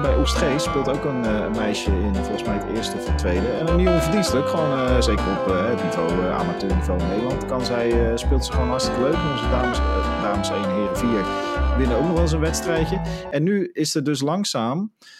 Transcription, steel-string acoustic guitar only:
0.04 0.62 C3 loud
0.34 0.52 E3 medium
0.34 0.52 A#3 loud
0.34 0.53 C4 loud
0.34 0.51 E4 loud
0.52 0.65 C4 medium
0.52 0.64 E4 medium
0.64 0.94 E3 medium
0.94 1.24 F3 medium
1.24 1.53 G3 medium
1.54 1.72 G3 loud
1.54 1.73 B3 loud
1.54 1.71 F4 loud
1.72 1.86 B3 soft
1.72 1.84 F4 medium
1.85 2.44 D3 medium
2.14 2.33 G3 medium
2.14 2.33 B3 medium
2.14 2.32 F4 medium
2.33 2.46 B3 medium
2.33 2.45 F4 medium
2.45 2.74 G3 medium
2.75 2.94 G3 medium
2.75 2.94 B3 medium
2.75 2.92 F4 loud
2.94 3.07 B3 medium
2.94 3.06 F4 medium
3.06 3.65 D3 medium
3.35 3.54 G3 medium
3.35 3.55 B3 medium
3.35 3.54 F4 medium
3.55 3.68 B3 medium
3.55 3.67 F4 medium
3.67 4.26 C3 medium
3.97 4.15 E3 medium
3.97 4.15 A#3 loud
3.97 4.16 C4 loud
3.97 4.14 E4 loud
4.15 4.28 C4 soft
4.15 4.27 E4 medium
4.26 4.85 G2 medium
4.56 4.75 E3 medium
4.56 4.75 A#3 medium
4.56 4.76 C4 medium
4.56 4.74 E4 medium
4.75 4.89 C4 medium
4.75 4.87 E4 medium
4.88 5.46 C3 medium
5.17 5.36 E3 medium
5.17 5.36 A#3 medium
5.17 5.37 C4 loud
5.17 5.35 E4 loud
5.36 5.49 C4 medium
5.36 5.48 E4 medium
5.49 6.07 G2 medium
5.77 5.96 E3 medium
5.77 5.97 A#3 medium
5.77 5.97 C4 medium
5.77 5.94 E4 medium
5.95 6.09 C4 medium
5.95 6.08 E4 medium
6.09 6.37 G3 medium
6.38 6.57 G3 medium
6.38 6.57 B3 medium
6.38 6.56 F4 loud
6.57 6.70 B3 medium
6.57 6.69 F4 medium
6.70 7.28 D3 loud
6.99 7.18 G3 medium
6.99 7.18 B3 medium
6.99 7.17 F4 medium
7.18 7.31 B3 medium
7.18 7.30 F4 medium
7.30 7.59 G3 medium
7.60 7.78 G3 medium
7.60 7.79 B3 loud
7.60 7.78 F4 loud
7.79 7.92 B3 medium
7.79 7.91 F4 medium
7.91 8.20 B2 medium
8.21 8.51 E3 medium
8.52 8.80 D3 medium
8.81 9.00 D3 medium
8.81 9.00 A3 medium
8.81 9.01 C4 loud
8.81 8.98 F#4 loud
8.99 9.13 C4 medium
8.99 9.12 F#4 medium
9.12 9.71 A2 medium
9.42 9.60 D3 medium
9.42 9.61 A3 medium
9.42 9.61 C4 medium
9.42 9.59 F#4 medium
9.60 9.74 C4 medium
9.60 9.72 F#4 medium
9.74 10.32 C3 medium
10.03 10.21 E3 medium
10.03 10.22 A#3 loud
10.03 10.22 C4 loud
10.03 10.20 E4 medium
10.22 10.34 C4 medium
10.22 10.33 E4 medium
10.34 10.63 E3 medium
10.64 10.93 F3 medium
10.95 11.23 G3 medium
11.24 11.42 G3 medium
11.24 11.43 B3 medium
11.24 11.41 F4 loud
11.43 11.55 B3 medium
11.43 11.54 F4 medium
11.54 12.13 C3 medium
11.85 12.03 E3 medium
11.85 12.03 A#3 medium
11.85 12.04 C4 medium
11.85 12.03 E4 medium
12.04 12.16 C4 medium
12.04 12.15 E4 medium
12.16 12.44 D3 medium
12.45 12.63 D3 medium
12.45 12.64 A3 medium
12.45 12.64 C4 loud
12.45 12.64 F#4 medium
12.65 12.77 C4 medium
12.65 12.76 F#4 medium
12.76 13.05 E3 medium
13.06 13.31 F#3 medium

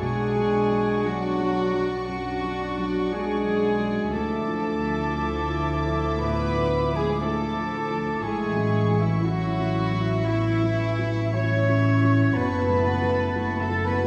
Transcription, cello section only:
0.01 1.02 G#4 loud
1.04 2.07 F#4 loud
2.08 3.09 F#4 loud
3.12 4.12 G#4 loud
4.13 6.18 A4 medium
6.18 6.95 B4 loud
6.96 7.21 G#4 loud
7.21 8.22 A4 loud
8.22 8.98 G#4 loud
8.99 9.24 E4 loud
9.24 10.26 F#4 loud
10.26 11.34 E4 loud
11.34 12.33 C#5 loud
12.35 13.60 B4 loud
13.60 13.85 A4 loud
13.86 14.07 B4 loud

